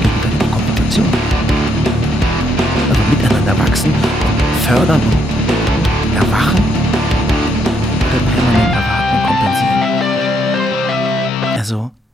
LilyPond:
<<
  \new Staff \with { instrumentName = "Lead electric guitar" } { \time 4/4 \key d \minor \tempo 4 = 166 r1 | r1 | r1 | r1 |
r1 | r2. r8 f''8 | g''4. a''8 g''4 e''8 d''8~ | d''4 c''4 e''4 r8 e''8 | }
  \new Staff \with { instrumentName = "String section" } { \time 4/4 \key d \minor << { r1 | r1 | <d f f' a'>1~ | <d f f' a'>2. <a, e e' e''>4 |
<d f f' a'>1~ | <d f f' a'>2 <b, e e' e''>4 <c' f'>4 | <e g g' c''>1~ | <e g g' c''>1 | } \\ { r1 | r1 | a1~ | a1~ |
a1~ | a2 b4 f4 | c'1~ | c'1 | } >> }
  \new Staff \with { instrumentName = "Distorted electric guitar" } { \clef bass \time 4/4 \key d \minor <d, a, d>8 <d, a,>16 <d, a,>16 <d, a,>8 <d, a,>16 <d, a,>16 <d, a,>8 <d, a,>16 <d, a,>16 <d, a, d>8 <d, a, d>16 <d, a,>16 | <d, a, d>8 <d, a,>16 <d, a,>16 <d, a,>8 <d, a,>16 <d, a,>16 <e, b, e>8 <e, b,>16 <e, b,>16 <f, c f>8 <f, c f>16 <f, c>16 | <d, a, d>8 <d, a,>16 <d, a,>16 <d, a,>8 <d, a,>16 <d, a,>16 <d, a,>8 <d, a,>16 <d, a,>16 <d, a, d>8 <d, a, d>16 <d, a,>16 | <d, a, d>8 <d, a,>16 <d, a,>16 <d, a,>8 <d, a,>16 <d, a,>16 <d, a,>8 <d, a,>16 <d, a,>16 <a, e a>8 <a, e a>16 <a, e>16 |
<d, a, d>8 <d, a,>16 <d, a,>16 <d, a,>8 <d, a,>16 <d, a,>16 <d, a,>8 <d, a,>16 <d, a,>16 <d, a, d>8 <d, a, d>16 <d, a,>16 | <d, a, d>8 <d, a,>16 <d, a,>16 <d, a,>8 <d, a,>16 <d, a,>16 <e, b, e>8 <e, b,>16 <e, b,>16 <f, c f>8 <f, c f>16 <f, c>16 | <c g c'>4. <c g c'>2~ <c g c'>8 | <c g c'>4. <c g c'>2~ <c g c'>8 | }
  \new Staff \with { instrumentName = "Distorted electric guitar" } { \clef bass \time 4/4 \key d \minor <d, a, d>8 <d, a,>16 <d, a,>16 <d, a,>8 <d, a,>16 <d, a,>16 <d, a,>8 <d, a,>16 <d, a,>16 <d, a, d>8 <d, a, d>16 <d, a,>16 | <d, a, d>8 <d, a,>16 <d, a,>16 <d, a,>8 <d, a,>16 <d, a,>16 <e, b, e>8 <e, b,>16 <e, b,>16 <f, c f>8 <f, c f>16 <f, c>16 | <d, a, d>8 <d, a,>16 <d, a,>16 <d, a,>8 <d, a,>16 <d, a,>16 <d, a,>8 <d, a,>16 <d, a,>16 <d, a, d>8 <d, a, d>16 <d, a,>16 | <d, a, d>8 <d, a,>16 <d, a,>16 <d, a,>8 <d, a,>16 <d, a,>16 <d, a,>8 <d, a,>16 <d, a,>16 <a, e a>8 <a, e a>16 <a, e>16 |
<d, a, d>8 <d, a,>16 <d, a,>16 <d, a,>8 <d, a,>16 <d, a,>16 <d, a,>8 <d, a,>16 <d, a,>16 <d, a, d>8 <d, a, d>16 <d, a,>16 | <d, a, d>8 <d, a,>16 <d, a,>16 <d, a,>8 <d, a,>16 <d, a,>16 <e, b, e>8 <e, b,>16 <e, b,>16 <f, c f>8 <f, c f>16 <f, c>16 | r1 | r1 | }
  \new Staff \with { instrumentName = "Picked electric bass" } { \clef bass \time 4/4 \key d \minor d,,4 d,,8 d,,8 d,,8 d,,8 d,,8 d,,8 | d,8 d,,8 d,,8 d,,8 e,,8 e,,8 f,,8 cis,8 | d,,4 d,,8 d,,8 d,,8 d,,8 d,,8 d,,8 | d,8 d,,8 d,,8 d,,8 d,,8 d,,8 a,,8 cis,8 |
d,,4 d,,8 d,,8 d,,8 d,,8 d,,8 d,,8 | d,8 d,,8 d,,8 d,,8 e,,8 g,,8 f,,8 f,,8 | r1 | r1 | }
  \new DrumStaff \with { instrumentName = "Drums" } \drummode { \time 4/4 <cymc bd>8 cymc8 <cymc sn>8 cymc8 <cymc bd>8 cymc8 <cymc sn>8 <cymc bd>8 | <cymc bd>8 cymc8 <cymc sn>8 cymc8 <cymc bd>8 cymc8 <cymc sn>8 sn8 | <cymc bd>8 cymc8 <cymc sn>8 cymc8 <cymc bd>8 cymc8 <cymc sn>8 <cymc bd>8 | <cymc bd>8 cymc8 <cymc sn>8 cymc8 <cymc bd>8 cymc8 <cymc sn>8 <cymc bd>8 |
<cymc bd>8 cymc8 <cymc sn>8 cymc8 <cymc bd>8 cymc8 <cymc sn>8 <cymc bd>8 | <cymc bd>8 cymc8 <cymc sn>8 cymc8 <cymc bd>8 cymc8 sn8 tomfh8 | r4 r4 r4 r4 | r4 r4 r4 r4 | }
>>